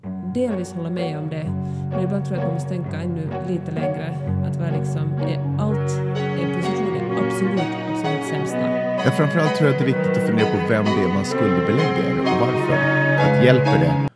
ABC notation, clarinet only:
X:1
M:3/4
L:1/16
Q:1/4=128
K:F#
V:1 name="Clarinet"
z12 | z12 | z12 | z8 D2 C2 |
A4 G4 F3 E | F3 E D4 G2 F2 | d4 c4 B3 A | B3 A G4 F2 z2 |
=A4 G4 _G3 E | c4 B4 D2 C2 |]